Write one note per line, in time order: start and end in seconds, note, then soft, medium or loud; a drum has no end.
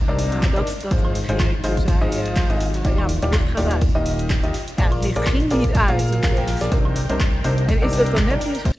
0.08 0.54 C2 medium
0.08 0.53 C3 medium
0.08 0.53 D4 medium
0.08 0.53 D#4 medium
0.08 0.53 A#4 medium
0.08 0.53 D5 loud
0.19 closed hi-hat medium
0.19 open hi-hat loud
0.32 closed hi-hat soft
0.43 kick loud
0.43 snare loud
0.43 clap loud
0.43 closed hi-hat medium
0.56 0.64 C2 medium
0.56 0.66 D4 medium
0.56 0.66 D#4 medium
0.56 0.66 A#4 medium
0.56 0.66 D5 medium
0.56 closed hi-hat soft
0.66 snare soft
0.66 closed hi-hat medium
0.66 open hi-hat loud
0.81 closed hi-hat soft
0.91 1.26 G#1 loud
0.91 1.15 G#3 medium
0.91 1.15 D#4 medium
0.91 1.15 F4 medium
0.91 1.15 G#4 medium
0.91 1.15 C5 medium
0.91 kick loud
0.91 closed hi-hat medium
1.05 high woodblock medium
1.15 closed hi-hat medium
1.15 open hi-hat loud
1.29 1.62 G#1 loud
1.29 1.43 G#3 medium
1.29 1.43 D#4 medium
1.29 1.43 F4 medium
1.29 1.43 G#4 medium
1.29 1.43 C5 medium
1.29 closed hi-hat medium
1.40 kick loud
1.40 snare loud
1.40 clap loud
1.40 closed hi-hat medium
1.40 high woodblock medium
1.64 1.99 G#1 loud
1.64 1.80 G#3 medium
1.64 1.80 D#4 medium
1.64 1.80 F4 medium
1.64 1.80 G#4 medium
1.64 1.80 C5 medium
1.64 closed hi-hat medium
1.64 open hi-hat loud
1.77 kick medium
1.77 closed hi-hat medium
1.77 closed hi-hat soft
1.88 kick loud
1.88 closed hi-hat medium
2.01 2.47 G#1 medium
2.01 2.47 G#3 medium
2.01 2.47 D#4 medium
2.01 2.47 F4 medium
2.01 2.47 G#4 medium
2.01 2.47 D#5 loud
2.12 closed hi-hat medium
2.12 open hi-hat loud
2.26 closed hi-hat medium
2.36 kick loud
2.36 snare loud
2.36 clap loud
2.36 closed hi-hat medium
2.36 open hi-hat medium
2.50 2.83 G#1 medium
2.50 2.64 G#3 medium
2.50 2.64 D#4 medium
2.50 2.64 F4 medium
2.50 2.64 G#4 medium
2.50 2.64 D#5 medium
2.50 closed hi-hat soft
2.60 closed hi-hat medium
2.60 open hi-hat loud
2.74 snare soft
2.74 closed hi-hat medium
2.85 3.20 D#1 loud
2.85 3.09 D#3 medium
2.85 3.09 D#4 medium
2.85 3.09 F4 medium
2.85 3.09 G4 medium
2.85 3.09 D5 medium
2.85 kick loud
2.85 closed hi-hat medium
2.98 high woodblock medium
3.09 closed hi-hat medium
3.09 open hi-hat loud
3.22 3.55 D#1 loud
3.22 3.37 D#3 medium
3.22 3.37 D#4 medium
3.22 3.36 F4 medium
3.22 3.37 G4 medium
3.22 3.36 D5 medium
3.22 closed hi-hat medium
3.33 kick loud
3.33 snare loud
3.33 clap loud
3.33 closed hi-hat medium
3.33 high woodblock medium
3.57 3.92 D#1 loud
3.57 3.74 D#3 medium
3.57 3.73 D#4 medium
3.57 3.74 F4 medium
3.57 3.74 G4 medium
3.57 3.74 D5 medium
3.57 closed hi-hat medium
3.57 open hi-hat loud
3.71 closed hi-hat medium
3.81 kick loud
3.81 closed hi-hat medium
3.95 4.41 D#1 medium
3.95 4.40 D#3 medium
3.95 4.40 D#4 medium
3.95 4.40 F4 medium
3.95 4.40 G4 medium
3.95 4.40 D#5 loud
4.06 closed hi-hat medium
4.06 open hi-hat medium
4.19 closed hi-hat medium
4.29 kick loud
4.29 snare loud
4.29 clap loud
4.29 closed hi-hat medium
4.43 4.51 D#2 medium
4.43 4.53 D#4 medium
4.43 4.53 F4 medium
4.43 4.53 G4 medium
4.43 4.53 D#5 medium
4.43 closed hi-hat soft
4.54 snare soft
4.54 closed hi-hat medium
4.54 open hi-hat loud
4.68 closed hi-hat medium
4.68 closed hi-hat soft
4.78 5.13 A#1 loud
4.78 5.03 A#3 medium
4.78 5.03 F4 medium
4.78 5.03 G#4 medium
4.78 5.03 A#4 medium
4.78 5.03 D5 medium
4.78 kick loud
4.78 closed hi-hat medium
4.92 closed hi-hat soft
4.92 high woodblock medium
5.02 open hi-hat loud
5.16 5.49 A#1 loud
5.16 5.30 A#3 medium
5.16 5.30 F4 medium
5.16 5.30 G#4 medium
5.16 5.30 A#4 medium
5.16 5.30 D5 medium
5.16 closed hi-hat medium
5.26 kick loud
5.26 snare loud
5.26 clap loud
5.26 closed hi-hat medium
5.26 high woodblock medium
5.40 closed hi-hat soft
5.50 5.86 A#1 loud
5.50 5.67 A#3 medium
5.50 5.67 F4 medium
5.50 5.67 G#4 medium
5.50 5.67 A#4 medium
5.50 5.67 D5 medium
5.50 closed hi-hat medium
5.50 open hi-hat loud
5.64 kick medium
5.64 closed hi-hat medium
5.64 closed hi-hat soft
5.75 kick loud
5.75 closed hi-hat medium
5.88 6.21 A#1 medium
5.88 6.21 A#3 medium
5.88 6.21 F4 medium
5.88 6.21 G#4 medium
5.88 6.21 A#4 medium
5.88 6.21 F5 loud
5.88 closed hi-hat soft
5.99 closed hi-hat medium
5.99 open hi-hat loud
6.13 closed hi-hat medium
6.23 6.34 A#1 medium
6.23 6.35 A#3 medium
6.23 6.35 F4 medium
6.23 6.35 G#4 medium
6.23 6.35 A#4 medium
6.23 6.35 F5 medium
6.23 kick loud
6.23 snare loud
6.23 clap loud
6.23 closed hi-hat medium
6.23 open hi-hat medium
6.37 6.58 A#1 medium
6.37 6.58 A#3 medium
6.37 6.58 F4 medium
6.37 6.58 G#4 medium
6.37 6.58 A#4 medium
6.37 6.58 G5 medium
6.37 closed hi-hat soft
6.47 snare loud
6.47 closed hi-hat medium
6.47 open hi-hat loud
6.61 6.70 A#1 medium
6.61 6.70 F4 medium
6.61 6.70 G#4 medium
6.61 6.70 A#4 medium
6.61 6.70 D5 medium
6.61 snare loud
6.61 closed hi-hat medium
6.72 7.07 C2 loud
6.72 6.96 C3 medium
6.72 6.96 D4 medium
6.72 6.96 D#4 medium
6.72 8.72 A#4 medium
6.72 6.96 A#4 medium
6.72 6.96 C5 medium
6.72 8.72 G5 medium
6.72 kick loud
6.72 closed hi-hat medium
6.85 high woodblock medium
6.96 closed hi-hat medium
6.96 open hi-hat loud
7.09 7.42 C2 loud
7.09 7.24 C3 medium
7.09 7.24 D4 medium
7.09 7.24 D#4 medium
7.09 7.24 A#4 medium
7.09 7.24 C5 medium
7.09 closed hi-hat medium
7.20 kick loud
7.20 snare loud
7.20 clap loud
7.20 closed hi-hat medium
7.20 high woodblock medium
7.44 7.79 C2 loud
7.44 7.61 C3 medium
7.44 7.61 D4 medium
7.44 7.61 D#4 medium
7.44 7.61 A#4 medium
7.44 7.61 C5 medium
7.44 closed hi-hat medium
7.44 open hi-hat loud
7.58 closed hi-hat medium
7.69 kick loud
7.69 closed hi-hat medium
7.82 8.28 C2 medium
7.82 8.27 C3 medium
7.82 8.27 D4 medium
7.82 8.27 D#4 medium
7.82 8.27 A#4 medium
7.82 8.27 D5 loud
7.93 closed hi-hat medium
7.93 open hi-hat loud
8.06 closed hi-hat medium
8.17 kick loud
8.17 snare loud
8.17 clap loud
8.17 closed hi-hat medium
8.30 8.38 C2 loud
8.30 8.40 D4 medium
8.30 8.40 D#4 medium
8.30 8.40 A#4 medium
8.30 8.40 D5 medium
8.30 closed hi-hat soft
8.41 snare soft
8.41 closed hi-hat medium
8.41 open hi-hat loud
8.54 closed hi-hat soft
8.54 closed hi-hat medium
8.65 8.72 G#1 loud
8.65 8.72 G#3 medium
8.65 8.72 D#4 medium
8.65 8.72 F4 medium
8.65 8.72 G#4 medium
8.65 8.72 C5 medium
8.65 kick loud
8.65 closed hi-hat medium